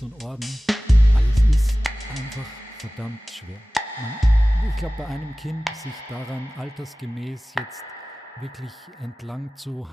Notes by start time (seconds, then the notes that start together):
0.20 closed hi-hat
0.42 open hi-hat
0.69 snare
0.89 kick, closed hi-hat
1.37 kick, closed hi-hat
1.53 closed hi-hat
1.69 closed hi-hat
1.85 finger snap, closed hi-hat
2.00 closed hi-hat
2.16 closed hi-hat
2.32 closed hi-hat
2.80 closed hi-hat
3.28 closed hi-hat
3.75 finger snap, closed hi-hat
4.23 kick, closed hi-hat
5.67 finger snap
7.57 finger snap